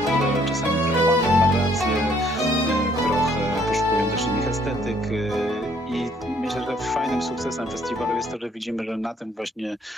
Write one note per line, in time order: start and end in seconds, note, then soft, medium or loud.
0.03 1.18 G#3 medium
0.03 1.18 B3 medium
0.03 1.19 E4 medium
0.03 0.21 E4 loud
0.03 0.22 E5 loud
0.07 0.64 C#2 loud
0.07 0.61 C#3 medium
0.07 0.64 C#3 loud
0.07 0.65 B3 medium
0.07 0.22 E4 loud
0.21 0.35 F#4 loud
0.21 0.37 F#4 loud
0.21 0.36 F#5 loud
0.35 0.63 E4 medium
0.35 0.65 E4 loud
0.35 0.65 E5 loud
0.64 1.22 E2 loud
0.64 1.19 E3 medium
0.64 1.22 E3 medium
0.64 1.23 B3 medium
0.64 0.92 C#5 medium
0.64 0.94 C#5 loud
0.64 0.72 C#6 loud
0.94 1.21 B4 loud
0.94 1.23 B4 loud
0.94 1.22 B5 loud
1.19 1.76 A3 medium
1.19 1.78 C#4 medium
1.19 1.79 F#4 medium
1.19 1.50 A4 loud
1.19 1.52 A5 loud
1.23 1.80 F#1 loud
1.23 1.78 F#2 medium
1.23 1.81 F#2 medium
1.23 1.81 A3 medium
1.23 1.53 A4 medium
1.51 1.79 G#4 medium
1.51 1.81 G#4 loud
1.51 1.80 G#5 loud
1.78 2.34 A3 medium
1.78 2.37 D4 medium
1.78 1.95 F#4 loud
1.78 2.37 F#4 medium
1.78 1.96 F#4 loud
1.78 1.95 F#5 loud
1.82 2.39 D2 loud
1.82 2.36 D2 medium
1.82 2.09 A3 medium
1.95 2.09 G#4 medium
1.95 2.10 G#4 loud
1.95 2.11 G#5 loud
2.10 2.18 A3 medium
2.10 2.37 F#4 medium
2.10 2.39 F#4 loud
2.10 2.39 F#5 loud
2.36 2.94 A3 medium
2.36 2.95 C4 medium
2.36 2.97 C4 medium
2.36 2.96 F#4 medium
2.36 2.66 D#5 loud
2.36 2.68 D#5 loud
2.36 2.68 D#6 loud
2.40 2.97 D#2 medium
2.40 2.94 D#2 medium
2.40 2.97 D#2 medium
2.68 2.96 C5 loud
2.68 2.77 C5 loud
2.68 2.98 C6 loud
2.94 3.53 B3 medium
2.94 3.54 D4 medium
2.94 3.54 E4 medium
2.94 3.03 B4 medium
2.98 3.57 E1 loud
2.98 3.53 E2 medium
2.98 3.57 E2 medium
2.98 3.55 D4 medium
2.98 3.12 B4 loud
2.98 3.12 B5 loud
3.12 3.27 A4 medium
3.12 3.26 A4 medium
3.12 3.28 A5 loud
3.27 3.56 G#4 medium
3.27 3.55 G#4 medium
3.27 3.35 G#5 loud
3.52 5.27 A3 medium
3.52 5.28 C#4 medium
3.52 5.29 E4 medium
3.52 5.03 A4 medium
3.56 4.14 A1 medium
3.56 4.11 A2 medium
3.56 4.14 A2 medium
3.56 5.13 C#4 medium
3.56 5.00 A4 loud
3.56 5.01 A5 loud
4.15 4.74 B1 medium
4.15 4.74 B2 medium
4.15 4.71 B2 medium
4.74 5.33 G#1 medium
4.74 5.33 G#2 medium
4.74 5.29 G#2 medium
5.29 6.44 G#3 soft
5.29 6.44 B3 soft
5.29 6.46 E4 soft
5.33 5.41 E1 soft
5.33 5.41 E2 soft
5.33 5.60 E2 soft
5.33 5.61 E4 soft
5.33 5.61 G#4 soft
5.33 5.47 G#4 medium
5.33 5.61 B5 soft
5.49 5.62 F#4 soft
5.62 5.71 E1 soft
5.62 5.89 E2 soft
5.62 5.71 E2 soft
5.62 5.91 E4 soft
5.62 5.90 E4 soft
5.62 5.90 G#4 soft
5.62 5.91 B5 soft
5.91 6.00 E1 soft
5.91 6.00 E2 soft
5.91 6.18 E2 soft
5.91 6.20 E4 soft
5.91 6.19 F#4 soft
5.91 6.20 G#4 soft
5.91 6.20 B5 soft
6.21 6.29 E1 soft
6.21 6.47 E2 soft
6.21 6.29 E2 soft
6.21 6.50 E4 soft
6.21 6.50 G#4 soft
6.21 6.48 G#4 medium
6.21 6.49 B5 soft
6.46 7.03 B3 soft
6.46 7.05 D#4 soft
6.46 7.06 F#4 soft
6.50 6.58 B1 soft
6.50 6.76 B2 soft
6.50 6.58 B2 soft
6.50 6.78 D#4 soft
6.50 6.78 F#4 soft
6.50 6.64 A4 medium
6.50 6.79 B5 soft
6.66 6.79 B4 medium
6.79 6.87 B1 soft
6.79 7.06 B2 soft
6.79 6.88 B2 soft
6.79 7.08 D#4 soft
6.79 7.08 F#4 soft
6.79 7.07 A4 medium
6.79 7.08 B5 soft
7.04 8.34 B3 soft
7.04 8.34 E4 soft
7.04 8.34 G#4 soft
7.08 7.17 E1 soft
7.08 7.35 E2 soft
7.08 7.17 E2 soft
7.08 7.37 E4 soft
7.08 7.36 G#4 soft
7.08 7.22 G#4 medium
7.08 7.37 B5 soft
7.24 7.37 A4 soft
7.37 7.46 E1 soft
7.37 7.46 E2 soft
7.37 7.64 E2 soft
7.37 7.66 E4 soft
7.37 7.65 G#4 soft
7.37 7.65 B4 soft
7.37 7.67 B5 soft
7.66 7.75 E1 soft
7.66 7.75 E2 soft
7.66 7.93 E2 soft
7.66 7.95 E4 soft
7.66 7.94 G#4 soft
7.66 7.80 C#5 medium
7.66 7.95 B5 soft
7.83 7.95 B4 medium
7.95 8.04 E1 soft
7.95 8.04 E2 soft
7.95 8.22 E2 soft
7.95 8.24 E4 soft
7.95 8.24 G#4 soft
7.95 8.23 A4 medium
7.95 8.25 B5 soft
8.24 8.33 E1 soft
8.24 8.34 E2 soft
8.24 8.33 E2 soft
8.24 8.34 E4 soft
8.24 8.34 G#4 medium
8.24 8.34 G#4 soft
8.24 8.34 B5 soft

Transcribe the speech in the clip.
które czasami trochę łamią narrację, e, trochę poszukują też innych estetyk e, i myślę, że fajnym sukcesem festiwalu jest to, że widzimy, że na tym właśnie,